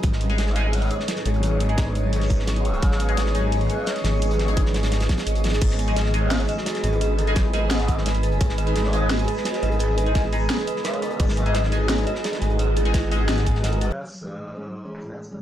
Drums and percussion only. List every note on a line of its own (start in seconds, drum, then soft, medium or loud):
0.03 kick loud
0.03 closed hi-hat loud
0.03 closed hi-hat medium
0.12 snare soft
0.21 closed hi-hat medium
0.30 closed hi-hat soft
0.38 snare loud
0.38 closed hi-hat medium
0.47 snare medium
0.56 closed hi-hat medium
0.73 closed hi-hat medium
0.73 open hi-hat medium
0.82 closed hi-hat soft
0.91 closed hi-hat medium
1.00 snare soft
1.08 snare loud
1.08 closed hi-hat medium
1.17 snare medium
1.17 closed hi-hat soft
1.25 closed hi-hat medium
1.34 closed hi-hat soft
1.43 closed hi-hat medium
1.60 closed hi-hat medium
1.69 closed hi-hat soft
1.78 kick medium
1.78 snare loud
1.78 closed hi-hat medium
1.95 closed hi-hat medium
2.13 closed hi-hat medium
2.21 snare soft
2.21 closed hi-hat soft
2.30 kick medium
2.30 closed hi-hat medium
2.39 snare soft
2.47 snare loud
2.47 closed hi-hat medium
2.56 closed hi-hat soft
2.65 closed hi-hat medium
2.74 closed hi-hat soft
2.82 kick loud
2.82 closed hi-hat medium
2.92 snare medium
3.00 closed hi-hat medium
3.09 closed hi-hat soft
3.17 snare loud
3.17 closed hi-hat medium
3.26 snare medium
3.35 closed hi-hat medium
3.52 closed hi-hat medium
3.52 open hi-hat medium
3.61 closed hi-hat soft
3.69 closed hi-hat medium
3.86 snare loud
3.86 closed hi-hat medium
3.96 snare soft
3.96 closed hi-hat soft
4.04 snare loud
4.04 closed hi-hat medium
4.22 closed hi-hat medium
4.31 closed hi-hat medium
4.39 snare medium
4.39 closed hi-hat medium
4.48 closed hi-hat medium
4.48 closed hi-hat soft
4.57 kick loud
4.57 closed hi-hat medium
4.66 snare medium
4.74 snare medium
4.74 closed hi-hat medium
4.83 snare medium
4.83 closed hi-hat soft
4.83 closed hi-hat medium
4.92 snare loud
4.92 closed hi-hat medium
5.00 snare loud
5.00 closed hi-hat medium
5.00 closed hi-hat soft
5.09 kick medium
5.09 snare medium
5.09 closed hi-hat medium
5.18 snare loud
5.18 closed hi-hat medium
5.27 closed hi-hat medium
5.35 closed hi-hat soft
5.35 closed hi-hat medium
5.44 snare medium
5.44 closed hi-hat medium
5.48 snare medium
5.48 closed hi-hat medium
5.53 snare loud
5.53 closed hi-hat medium
5.61 kick loud
5.61 closed hi-hat medium
5.61 closed hi-hat loud
5.61 crash medium
5.71 snare medium
5.79 closed hi-hat medium
5.88 closed hi-hat soft
5.96 snare loud
5.96 closed hi-hat medium
6.05 snare medium
6.14 closed hi-hat medium
6.31 snare loud
6.31 closed hi-hat loud
6.31 open hi-hat medium
6.40 closed hi-hat soft
6.48 closed hi-hat medium
6.57 snare soft
6.66 snare loud
6.66 closed hi-hat loud
6.66 closed hi-hat medium
6.75 snare medium
6.75 closed hi-hat soft
6.84 closed hi-hat medium
6.93 closed hi-hat soft
7.01 closed hi-hat medium
7.18 closed hi-hat medium
7.27 closed hi-hat soft
7.36 kick loud
7.36 snare loud
7.36 closed hi-hat loud
7.36 closed hi-hat medium
7.53 closed hi-hat medium
7.71 snare loud
7.71 closed hi-hat loud
7.71 closed hi-hat medium
7.80 snare soft
7.80 closed hi-hat soft
7.88 kick medium
7.88 closed hi-hat medium
7.98 snare soft
8.06 snare loud
8.06 closed hi-hat loud
8.06 closed hi-hat medium
8.15 closed hi-hat soft
8.23 closed hi-hat medium
8.32 closed hi-hat soft
8.41 kick loud
8.41 closed hi-hat medium
8.49 snare medium
8.58 closed hi-hat medium
8.67 closed hi-hat soft
8.76 snare loud
8.76 closed hi-hat medium
8.84 snare soft
8.93 closed hi-hat medium
9.10 snare loud
9.10 closed hi-hat medium
9.10 open hi-hat medium
9.19 closed hi-hat soft
9.28 closed hi-hat medium
9.37 snare soft
9.45 snare loud
9.45 closed hi-hat medium
9.54 snare soft
9.54 closed hi-hat soft
9.62 closed hi-hat medium
9.72 closed hi-hat soft
9.79 closed hi-hat medium
9.98 closed hi-hat medium
10.06 closed hi-hat soft
10.15 kick loud
10.15 snare loud
10.15 closed hi-hat medium
10.15 closed hi-hat loud
10.33 closed hi-hat medium
10.50 snare loud
10.50 closed hi-hat medium
10.59 snare soft
10.59 closed hi-hat soft
10.67 closed hi-hat medium
10.76 snare soft
10.84 snare loud
10.84 closed hi-hat medium
10.94 closed hi-hat soft
11.02 closed hi-hat medium
11.11 closed hi-hat soft
11.19 kick loud
11.19 closed hi-hat medium
11.29 snare medium
11.37 closed hi-hat medium
11.46 closed hi-hat soft
11.54 snare loud
11.54 closed hi-hat medium
11.64 snare medium
11.72 closed hi-hat medium
11.89 snare loud
11.89 closed hi-hat medium
11.89 open hi-hat medium
11.98 closed hi-hat soft
12.07 closed hi-hat medium
12.15 snare medium
12.24 snare loud
12.24 closed hi-hat medium
12.33 snare medium
12.33 closed hi-hat soft
12.42 closed hi-hat medium
12.50 closed hi-hat soft
12.59 closed hi-hat medium
12.77 closed hi-hat medium
12.85 closed hi-hat soft
12.94 kick medium
12.94 snare loud
12.94 closed hi-hat medium
13.12 closed hi-hat medium
13.29 snare loud
13.29 closed hi-hat medium
13.38 snare soft
13.38 closed hi-hat soft
13.46 kick medium
13.46 closed hi-hat medium
13.55 snare soft
13.64 snare loud
13.64 closed hi-hat medium
13.73 closed hi-hat soft
13.81 closed hi-hat medium